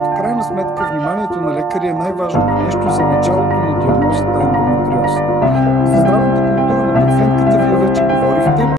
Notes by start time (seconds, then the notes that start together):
Already playing: D3 D4 F4 D5 F5 A5
0.12 G5
0.24 F5
0.37 A5
0.50 F4
0.63 D5
0.77 A5 D6 F6
0.83 A6
0.90 D5
1.04 F5
1.18 A5
1.30 F4
1.43 D5
1.56 F5
1.70 G5
1.83 F5
1.96 A5
2.09 F4
2.22 D5
2.34 G1 G2 F5
2.48 D4 A#5
2.60 D5
2.73 F4
2.86 D3 F5
2.99 D4 A#5
3.12 D5
3.25 F4
3.38 F5
3.51 D4 A#5
3.63 D5
3.76 F4
3.88 G1 G2 F5
4.01 D4 A#5
4.14 D5
4.27 F4
4.40 D3 F5
4.53 D4 A#5
4.67 D5
4.79 F4
4.92 F5
5.04 D4 A#5
5.16 D5
5.29 F4
5.41 C2 C3 E5
5.55 C4 G5
5.67 C5
5.79 E4
5.92 G3 E5
6.05 C4 G5
6.18 C5
6.31 E4
6.44 E5
6.57 C4 G5
6.70 C5
6.83 E4
6.94 C2 C3 E5
7.08 C4 G5
7.20 C5
7.33 E4
7.46 G3 E5
7.59 C4 G5
7.72 C5
7.86 E4
7.97 E5
8.09 C4 G5
8.22 C5
8.35 E4
8.46 D2 D3 F5
8.60 C4 A#5
8.72 C5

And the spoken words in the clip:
крайна сметка вниманието на лекаря е най-важното нещо за началото на диагнозата ендометриоз. За здравната култура на пациентката вие вече говорихте.